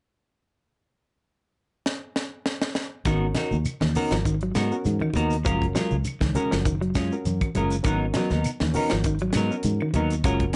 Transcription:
1.86 snare
2.16 snare
2.46 snare
2.62 snare
2.75 snare
3.05 fingered electric bass G#1, clean electric guitar D#3 B3 D#4 F#4 A#4, reed electric piano C#4 F#4 A#4, kick, snare, closed hi-hat, high conga, claves, shekere
3.35 clean electric guitar D#4 F#4 A#4, snare, closed hi-hat, high conga, shekere
3.51 fingered electric bass D#2, low conga, shekere
3.65 closed hi-hat, high conga, claves, shekere
3.81 fingered electric bass D#2, clean electric guitar D#3, snare, high conga
3.95 clean electric guitar B3 D#4 F#4 A#4, reed electric piano C#4 F#4 A#4, muted fingered electric bass stroke, open hi-hat, low conga, shekere
4.11 fingered electric bass G#1, clean electric guitar F3, snare, closed hi-hat, claves, shekere
4.25 clean electric guitar D#3, kick, closed hi-hat, shekere
4.41 clean electric guitar F#3, closed hi-hat
4.55 fingered electric bass G#2, clean electric guitar B3 D#4 F#4 A#4, snare, closed hi-hat, claves, shekere
4.72 reed electric piano C#4 F#4 A#4, shekere
4.85 fingered electric bass G#2, closed hi-hat, high conga, shekere
5.00 clean electric guitar D#3, high conga, claves
5.14 fingered electric bass D#2, clean electric guitar B3 D#4 F#4 A#4, closed hi-hat, high conga, low conga, shekere
5.30 closed hi-hat, shekere
5.45 fingered electric bass F#1, clean electric guitar F3 G#3 C#4 F4 A#4, reed electric piano C#4 F#4 A#4, kick, closed hi-hat, claves, shekere
5.62 kick, closed hi-hat
5.75 clean electric guitar F#3 G#3 C#4 F4 A#4, snare, closed hi-hat, high conga, shekere
5.91 fingered electric bass C#2, low conga, shekere
6.05 closed hi-hat, high conga, claves, shekere
6.21 fingered electric bass C#2, clean electric guitar D#3, kick, snare, high conga
6.35 clean electric guitar G#3 C#4 A#4, reed electric piano C#4 F#4 A#4, muted clean electric guitar stroke, muted fingered electric bass stroke, closed hi-hat, low conga, shekere
6.51 fingered electric bass F#1, clean electric guitar F3, snare, closed hi-hat, claves, shekere
6.65 clean electric guitar D#3, kick, closed hi-hat, shekere
6.81 clean electric guitar F#3, closed hi-hat
6.95 fingered electric bass F#2, clean electric guitar G#3 C#4 F4, muted clean electric guitar stroke, kick, snare, closed hi-hat, claves, shekere
7.12 reed electric piano C#4 F#4 A#4, shekere
7.25 fingered electric bass F#2, closed hi-hat, high conga, shekere
7.41 kick, closed hi-hat, high conga, claves
7.55 fingered electric bass F#1, clean electric guitar G#3 C#4 F4 A#4, closed hi-hat, high conga, low conga, shekere
7.70 closed hi-hat, shekere
7.83 fingered electric bass G#1, clean electric guitar D#3 F#3 B3 D#4 A#4, reed electric piano C#4 F#4 A#4, kick, closed hi-hat, high conga, claves, shekere
8.14 clean electric guitar F#3 B3 D#4 A#4, snare, closed hi-hat, high conga, shekere
8.30 fingered electric bass D#2, clean electric guitar B3 D#4 A#4, snare, low conga, shekere
8.44 closed hi-hat, high conga, claves, shekere
8.60 fingered electric bass D#2, clean electric guitar D#3, snare, high conga
8.74 clean electric guitar B3 D#4 A#4, reed electric piano C#4 F#4 A#4, muted fingered electric bass stroke, open hi-hat, low conga, shekere
8.90 fingered electric bass G#1, clean electric guitar F3, snare, closed hi-hat, claves, shekere
9.04 clean electric guitar D#3, kick, closed hi-hat, shekere
9.19 clean electric guitar F#3, closed hi-hat
9.33 fingered electric bass G#2, clean electric guitar F#3 B3, snare, closed hi-hat, claves, shekere
9.37 clean electric guitar D#4 A#4
9.51 reed electric piano C#4 F#4 A#4, shekere
9.63 fingered electric bass G#2, closed hi-hat, high conga, shekere
9.81 clean electric guitar D#3, claves
9.94 fingered electric bass D#2, clean electric guitar F#3 B3 D#4 A#4, closed hi-hat, high conga, low conga, shekere
10.10 closed hi-hat, shekere
10.24 fingered electric bass F#1, clean electric guitar G#3 C#4 F4 A#4, reed electric piano C#4 F#4 A#4, muted clean electric guitar stroke, kick, closed hi-hat, high conga, claves, shekere
10.40 kick, closed hi-hat

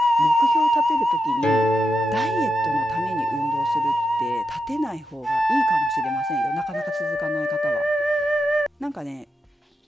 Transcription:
Already playing: shakuhachi A#5
1.43 koto A2, shakuhachi A5
3.37 shakuhachi A5
3.50 shakuhachi A#5
5.25 shakuhachi A5
6.04 shakuhachi G5
6.73 shakuhachi D#5
6.82 shakuhachi D5

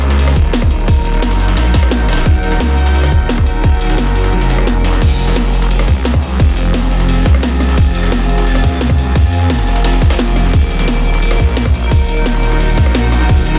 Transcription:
Already playing: detuned saw bass C#2, synth drone F#3 D#4 A#4, ambient pad C4 D#4 F#4 G#4 A#4
0.02 closed hi-hat, ride, shaker
0.10 snare
0.19 ambient pad F#5, closed hi-hat, ride
0.28 cross-stick, snare
0.36 detuned saw bass D#1, kick, closed hi-hat, ride, shaker
0.53 snare, closed hi-hat, ride
0.62 kick, cross-stick
0.71 closed hi-hat, ride, shaker
0.88 kick, closed hi-hat, ride
1.05 closed hi-hat, ride, shaker
1.14 ride
1.22 detuned saw bass F#1, snare, closed hi-hat, ride
1.31 snare, shaker
1.40 snare, closed hi-hat, ride, shaker
1.48 snare
1.57 detuned saw bass A#1, snare, closed hi-hat, ride
1.66 snare
1.74 kick, snare, closed hi-hat, ride, shaker
1.83 cross-stick, snare
1.91 snare, closed hi-hat, ride
2.00 snare
2.09 cross-stick, snare, closed hi-hat, ride, shaker
2.13 snare, ride
2.17 snare, ride, shaker
2.26 detuned saw bass D#1, synth drone C#4, kick, closed hi-hat, ride
2.34 ride
2.43 closed hi-hat, ride, shaker
2.52 snare
2.60 detuned saw bass C#2, snare, closed hi-hat, ride
2.69 snare, shaker
2.77 closed hi-hat, ride, shaker
2.86 snare
2.95 closed hi-hat, ride
3.03 cross-stick, snare
3.12 detuned saw bass D#1, kick, closed hi-hat, shaker
3.29 snare, closed hi-hat, ride
3.38 kick, cross-stick
3.46 closed hi-hat, ride, shaker
3.64 kick, closed hi-hat, ride
3.81 closed hi-hat, ride, shaker
3.90 snare, shaker
3.98 detuned saw bass F#1, snare, closed hi-hat, ride
4.07 snare, shaker
4.15 snare, closed hi-hat, ride, shaker
4.24 snare
4.33 detuned saw bass F1, closed hi-hat, ride
4.41 snare
4.50 snare, closed hi-hat, ride, shaker
4.58 cross-stick
4.67 snare, closed hi-hat
4.84 detuned saw bass F1, cross-stick, snare, closed hi-hat, ride, shaker
4.93 snare, shaker
5.02 detuned saw bass F1, synth drone F3 C4 G#4, ambient pad C4, kick, closed hi-hat, ride, crash
5.10 ride, shaker
5.19 ambient pad F4, closed hi-hat, ride, shaker
5.28 snare
5.36 snare, closed hi-hat, ride
5.45 snare, shaker
5.53 closed hi-hat, ride, shaker
5.59 ambient pad G#4, snare
5.71 closed hi-hat, ride
5.79 cross-stick, snare, shaker
5.88 detuned saw bass C2, kick, closed hi-hat, ride, shaker
6.01 ambient pad F5, snare, closed hi-hat, ride
6.14 kick, cross-stick, shaker
6.22 closed hi-hat, ride, shaker
6.40 detuned saw bass F1, kick, closed hi-hat, ride
6.48 shaker
6.57 closed hi-hat, ride, shaker
6.65 ride
6.74 snare, closed hi-hat, ride
6.83 snare, shaker
6.91 snare, closed hi-hat, ride, shaker
7.00 snare
7.09 closed hi-hat, ride
7.17 shaker
7.26 detuned saw bass C2, kick, snare, closed hi-hat, ride, shaker
7.34 cross-stick
7.43 snare, closed hi-hat, ride
7.52 shaker
7.60 cross-stick, snare, closed hi-hat, ride, shaker
7.69 snare
7.77 detuned saw bass F1, kick, closed hi-hat, ride
7.86 ride, shaker
7.95 closed hi-hat, ride, shaker
8.03 snare
8.12 ambient pad A#4, snare, closed hi-hat, ride
8.21 snare, shaker
8.29 closed hi-hat, ride, shaker
8.38 snare
8.47 closed hi-hat, ride
8.55 cross-stick, snare, shaker
8.64 detuned saw bass C2, kick, closed hi-hat, ride, shaker
8.81 snare, closed hi-hat, ride
8.90 kick, cross-stick, shaker
8.98 closed hi-hat, ride, shaker
9.15 detuned saw bass F2, kick, closed hi-hat, ride
9.24 shaker
9.33 closed hi-hat, ride, shaker
9.41 ride
9.50 snare, closed hi-hat, ride
9.59 snare, shaker
9.67 detuned saw bass F1, snare, closed hi-hat, ride, shaker
9.76 snare
9.84 snare, closed hi-hat, ride
9.93 snare, shaker
10.02 kick, snare, closed hi-hat, ride, shaker
10.10 cross-stick, snare, ride
10.19 snare, closed hi-hat, ride
10.27 snare, ride, shaker
10.36 cross-stick, snare, closed hi-hat, ride, shaker
10.45 snare
10.53 detuned saw bass D#1, synth drone F#3 D#4 A#4, ambient pad D#4, kick, closed hi-hat, ride
10.62 ambient pad F#4, ride, shaker
10.71 closed hi-hat, ride, shaker
10.79 snare
10.88 snare, closed hi-hat, ride
10.96 snare, shaker
11.05 closed hi-hat, ride, shaker
11.14 snare
11.22 closed hi-hat, ride
11.30 ambient pad F#5, cross-stick, snare, shaker
11.39 detuned saw bass A#1, kick, closed hi-hat, ride, shaker
11.57 snare, closed hi-hat, ride
11.65 kick, cross-stick, shaker
11.74 closed hi-hat, ride, shaker
11.91 detuned saw bass D#1, kick, closed hi-hat, ride
12.00 shaker
12.09 closed hi-hat, ride, shaker
12.17 ride
12.26 snare, closed hi-hat, ride
12.34 snare, shaker
12.43 snare, closed hi-hat, ride, shaker
12.52 snare
12.60 closed hi-hat, ride
12.69 shaker
12.78 detuned saw bass A#1, kick, snare, closed hi-hat, ride, shaker
12.86 cross-stick
12.95 snare, closed hi-hat, ride
13.03 shaker
13.12 cross-stick, snare, closed hi-hat, ride, shaker
13.21 snare
13.29 detuned saw bass D#1, kick, closed hi-hat, ride
13.38 ride, shaker
13.47 closed hi-hat, ride, shaker
13.55 snare

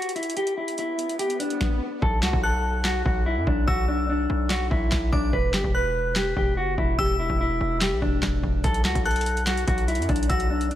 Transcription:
Already playing: clean electric guitar F#4
0.02 closed hi-hat
0.09 closed hi-hat
0.16 clean electric guitar E4, closed hi-hat
0.23 closed hi-hat
0.30 closed hi-hat
0.37 clean electric guitar G4, closed hi-hat, swell
0.47 closed hi-hat
0.57 clean electric guitar E4
0.68 closed hi-hat
0.78 clean electric guitar E4, closed hi-hat
0.99 closed hi-hat
1.09 closed hi-hat
1.19 clean electric guitar G4, closed hi-hat
1.30 closed hi-hat
1.40 clean electric guitar D4, closed hi-hat
1.50 closed hi-hat
1.61 kick, snare
2.02 808-style bass B1, clean electric guitar A4, kick
2.22 808-style bass C#2, clean electric guitar F#4, snare, clap
2.33 808-style bass B1, kick
2.43 clean electric guitar A4, synth bell F#6
2.84 clean electric guitar F#4, snare, clap
3.05 808-style bass B1, clean electric guitar F#4, kick
3.26 clean electric guitar E4
3.37 808-style bass F#2
3.47 808-style bass B1, clean electric guitar D4, kick
3.67 808-style bass B1, clean electric guitar F#4, synth bell E6, kick
3.88 clean electric guitar D4
4.09 clean electric guitar D4
4.30 808-style bass B1
4.49 clean electric guitar F#4, snare, clap
4.70 808-style bass B1, clean electric guitar E4, kick
4.91 808-style bass B1, kick, snare, clap
5.12 808-style bass B1, clean electric guitar D4, synth bell D6, kick
5.33 808-style bass E1, clean electric guitar B4, kick
5.54 808-style bass G1, clean electric guitar G4, snare, clap
5.64 808-style bass E1, kick
5.74 clean electric guitar B4, synth bell F#6
6.16 clean electric guitar G4, snare, clap
6.37 808-style bass E1, clean electric guitar G4, kick
6.57 808-style bass F#1, clean electric guitar F#4
6.78 808-style bass E1, clean electric guitar E4, kick
6.99 808-style bass E1, clean electric guitar G4, synth bell E6, kick
7.20 clean electric guitar E4
7.30 808-style bass E1, kick
7.41 clean electric guitar E4
7.61 808-style bass E1
7.81 clean electric guitar G4, snare, clap
7.92 808-style bass B1
8.02 808-style bass E1, clean electric guitar D4, kick
8.22 808-style bass E1, kick, snare, clap
8.44 808-style bass E1, kick
8.64 808-style bass B1, clean electric guitar A4, kick, closed hi-hat
8.74 closed hi-hat
8.85 808-style bass C#2, clean electric guitar F#4, snare, clap
8.95 808-style bass B1, kick, closed hi-hat
9.05 clean electric guitar A4, synth bell F#6, closed hi-hat
9.11 closed hi-hat
9.16 closed hi-hat
9.21 closed hi-hat
9.26 closed hi-hat
9.37 closed hi-hat
9.46 clean electric guitar F#4, snare, clap, closed hi-hat
9.57 closed hi-hat
9.67 808-style bass B1, clean electric guitar F#4, kick, closed hi-hat
9.78 closed hi-hat
9.88 clean electric guitar E4, closed hi-hat
9.95 808-style bass F#2, closed hi-hat
10.02 closed hi-hat
10.09 808-style bass B1, clean electric guitar D4, kick, closed hi-hat
10.16 closed hi-hat
10.23 closed hi-hat
10.29 808-style bass B1, clean electric guitar F#4, synth bell E6, kick, closed hi-hat
10.40 closed hi-hat
10.50 clean electric guitar D4
10.61 closed hi-hat
10.71 clean electric guitar D4, closed hi-hat

